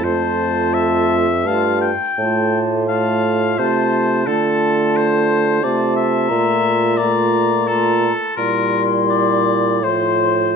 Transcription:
X:1
M:3/4
L:1/8
Q:1/4=86
K:F
V:1 name="Flute"
a4 a z | a2 a2 a2 | [K:Bblyd] a4 a2 | b2 b2 b z |
c'4 c'2 |]
V:2 name="Oboe"
c2 e2 f g- | g z f2 c2 | [K:Bblyd] A2 c2 d e- | e2 d2 A2 |
B z d2 c2 |]
V:3 name="Clarinet"
F4 F z | F2 F2 F2 | [K:Bblyd] F4 F2 | F2 F2 F z |
E4 F2 |]
V:4 name="French horn"
A,4 A, z | A,2 A,2 A,2 | [K:Bblyd] A,4 A,2 | A,2 A,2 A, z |
G,4 F,2 |]
V:5 name="Bassoon" clef=bass
F,,4 G,, z | A,,4 C,2 | [K:Bblyd] D,4 C,2 | B,,4- B,, z |
B,,4 A,,2 |]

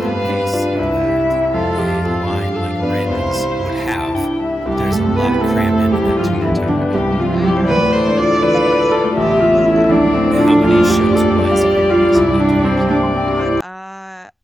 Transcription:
X:1
M:6/8
L:1/16
Q:3/8=80
K:C
V:1 name="Violin"
f6 e6 | f12- | f6 a2 g2 e2 | G2 A2 B2 A4 G2 |
F2 E2 D2 G2 F2 G2 | d12 | e6 d6 | [K:Gdor] d12- |
d6 d6 |]
V:2 name="Viola"
B6 z6 | A2 G2 A2 G2 A2 B2 | c6 E2 D2 E2 | G2 A2 B2 A4 G2 |
F2 E2 D2 G2 F2 G2 | B2 c2 d2 B4 A2 | G2 F2 E2 D2 C2 D2 | [K:Gdor] F2 G2 A2 G4 F2 |
E2 D2 C2 D2 C2 E2 |]
V:3 name="Grand piano"
G,,2 G,2 [DF]2 C,,2 G,2 [CE]2 | F,,2 F,2 [CF]2 G,,2 F,2 [B,D]2 | C,,2 G,2 E2 G2 E2 G,2 | C,, G,, G, C E G c e c G E G, |
G,, D, B, D G B C,, G,, C E G c | D,, A,, A, D F A d f d A F A, | A,,, E,, A, ^C E A D,, A,, A, D F A | [K:Gdor] B,,, F,, G, D F G d f d G F G, |
C,, G,, G, G c G g c' g G c G, |]
V:4 name="Cello" clef=bass
B,2 D2 D2 E6 | F6 D6 | E8- E z3 | G,2 A,2 B,2 A,4 G,2 |
F,2 E,2 D,2 G,2 F,2 G,2 | E,6 D,6 | E,6 F,6 | [K:Gdor] A,6 G,6 |
G,6 B,6 |]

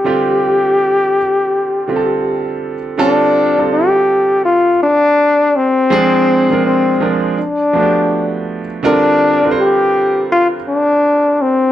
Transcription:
X:1
M:4/4
L:1/16
Q:"Swing 16ths" 1/4=82
K:Gm
V:1 name="Trombone"
G12- G2 z2 | D4 G4 F2 D4 C2- | C4 C2 z2 D6 z2 | D4 G4 F2 D4 C2 |]
V:2 name="Grand piano"
[D,G,CFG]6 z4 [D,G,CFGA]4- [D,G,CFGA] z | [D,G,CFA]2 z [D,G,CFA]6 z6 z | [F,_A,CD_A]2 z [F,A,CDB]2 z [F,A,CDB]2 z2 [F,=A,=B,D^FG]4- [=F,A,B,D^FG] z | [D,G,CFB]2 z [D,G,CF=Bc]6 z6 z |]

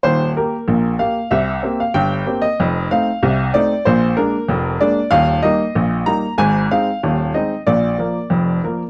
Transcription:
X:1
M:2/4
L:1/16
Q:1/4=94
K:Eb
V:1 name="Upright piano"
c2 B4 f2 | _f3 =f g3 e- | e2 f4 d2 | c2 B4 d2 |
f2 e4 b2 | a2 f4 e2 | d8 |]
V:2 name="Upright piano" clef=bass
[E,,,E,,]2 [B,G]2 [B,,,B,,]2 [B,G]2 | [C,,C,]2 [B,CG]2 [G,,,G,,]2 [B,CG]2 | [F,,,F,,]2 [=A,CE]2 [C,,C,]2 [A,CE]2 | [B,,,B,,]2 [A,B,D]2 [F,,,F,,]2 [A,B,D]2 |
[E,,,E,,]2 [G,B,E]2 [B,,,B,,]2 [G,B,E]2 | [A,,,A,,]2 [A,CE]2 [E,,,E,,]2 [A,CE]2 | [B,,,B,,]2 [F,B,B]2 [F,,,F,,]2 [F,B,B]2 |]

